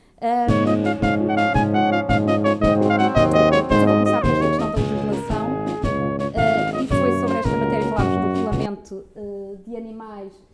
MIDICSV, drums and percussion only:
0, 0, Header, 1, 2, 480
1, 0, Start_track
1, 0, Key_signature, -5, "major"
1, 0, Tempo, 356930
1, 644, Time_signature, 6, 3, 24, 8
1, 11647, End_track
2, 0, Start_track
2, 0, Title_t, "Drums"
2, 652, Note_on_c, 9, 35, 77
2, 652, Note_on_c, 9, 38, 78
2, 652, Note_on_c, 9, 49, 49
2, 786, Note_off_c, 9, 35, 0
2, 786, Note_off_c, 9, 38, 0
2, 786, Note_off_c, 9, 49, 0
2, 885, Note_on_c, 9, 38, 51
2, 1019, Note_off_c, 9, 38, 0
2, 1131, Note_on_c, 9, 38, 55
2, 1265, Note_off_c, 9, 38, 0
2, 1376, Note_on_c, 9, 35, 74
2, 1376, Note_on_c, 9, 38, 75
2, 1511, Note_off_c, 9, 35, 0
2, 1511, Note_off_c, 9, 38, 0
2, 1847, Note_on_c, 9, 38, 59
2, 1981, Note_off_c, 9, 38, 0
2, 2090, Note_on_c, 9, 35, 84
2, 2090, Note_on_c, 9, 38, 74
2, 2224, Note_off_c, 9, 35, 0
2, 2224, Note_off_c, 9, 38, 0
2, 2816, Note_on_c, 9, 35, 77
2, 2816, Note_on_c, 9, 38, 70
2, 2950, Note_off_c, 9, 35, 0
2, 2950, Note_off_c, 9, 38, 0
2, 3060, Note_on_c, 9, 38, 60
2, 3194, Note_off_c, 9, 38, 0
2, 3302, Note_on_c, 9, 38, 58
2, 3437, Note_off_c, 9, 38, 0
2, 3542, Note_on_c, 9, 35, 81
2, 3542, Note_on_c, 9, 38, 70
2, 3677, Note_off_c, 9, 35, 0
2, 3677, Note_off_c, 9, 38, 0
2, 3786, Note_on_c, 9, 38, 54
2, 3921, Note_off_c, 9, 38, 0
2, 4019, Note_on_c, 9, 38, 59
2, 4153, Note_off_c, 9, 38, 0
2, 4255, Note_on_c, 9, 35, 75
2, 4255, Note_on_c, 9, 38, 74
2, 4389, Note_off_c, 9, 35, 0
2, 4389, Note_off_c, 9, 38, 0
2, 4743, Note_on_c, 9, 38, 64
2, 4878, Note_off_c, 9, 38, 0
2, 4985, Note_on_c, 9, 35, 78
2, 4985, Note_on_c, 9, 38, 74
2, 5120, Note_off_c, 9, 35, 0
2, 5120, Note_off_c, 9, 38, 0
2, 5700, Note_on_c, 9, 35, 76
2, 5700, Note_on_c, 9, 38, 74
2, 5834, Note_off_c, 9, 35, 0
2, 5834, Note_off_c, 9, 38, 0
2, 5934, Note_on_c, 9, 38, 54
2, 6069, Note_off_c, 9, 38, 0
2, 6169, Note_on_c, 9, 38, 59
2, 6303, Note_off_c, 9, 38, 0
2, 6409, Note_on_c, 9, 35, 73
2, 6409, Note_on_c, 9, 38, 62
2, 6409, Note_on_c, 9, 49, 41
2, 6543, Note_off_c, 9, 35, 0
2, 6543, Note_off_c, 9, 38, 0
2, 6543, Note_off_c, 9, 49, 0
2, 6887, Note_on_c, 9, 38, 49
2, 7021, Note_off_c, 9, 38, 0
2, 7128, Note_on_c, 9, 35, 67
2, 7128, Note_on_c, 9, 38, 62
2, 7262, Note_off_c, 9, 35, 0
2, 7262, Note_off_c, 9, 38, 0
2, 7616, Note_on_c, 9, 38, 53
2, 7751, Note_off_c, 9, 38, 0
2, 7847, Note_on_c, 9, 35, 74
2, 7847, Note_on_c, 9, 38, 64
2, 7982, Note_off_c, 9, 35, 0
2, 7982, Note_off_c, 9, 38, 0
2, 8324, Note_on_c, 9, 38, 52
2, 8458, Note_off_c, 9, 38, 0
2, 8567, Note_on_c, 9, 35, 66
2, 8567, Note_on_c, 9, 38, 58
2, 8701, Note_off_c, 9, 35, 0
2, 8701, Note_off_c, 9, 38, 0
2, 9287, Note_on_c, 9, 35, 76
2, 9287, Note_on_c, 9, 38, 67
2, 9422, Note_off_c, 9, 35, 0
2, 9422, Note_off_c, 9, 38, 0
2, 9772, Note_on_c, 9, 38, 56
2, 9906, Note_off_c, 9, 38, 0
2, 10022, Note_on_c, 9, 35, 71
2, 10022, Note_on_c, 9, 38, 67
2, 10156, Note_off_c, 9, 35, 0
2, 10156, Note_off_c, 9, 38, 0
2, 10496, Note_on_c, 9, 38, 51
2, 10631, Note_off_c, 9, 38, 0
2, 10736, Note_on_c, 9, 35, 78
2, 10736, Note_on_c, 9, 38, 73
2, 10871, Note_off_c, 9, 35, 0
2, 10871, Note_off_c, 9, 38, 0
2, 11222, Note_on_c, 9, 38, 53
2, 11357, Note_off_c, 9, 38, 0
2, 11455, Note_on_c, 9, 35, 71
2, 11455, Note_on_c, 9, 38, 59
2, 11589, Note_off_c, 9, 35, 0
2, 11589, Note_off_c, 9, 38, 0
2, 11647, End_track
0, 0, End_of_file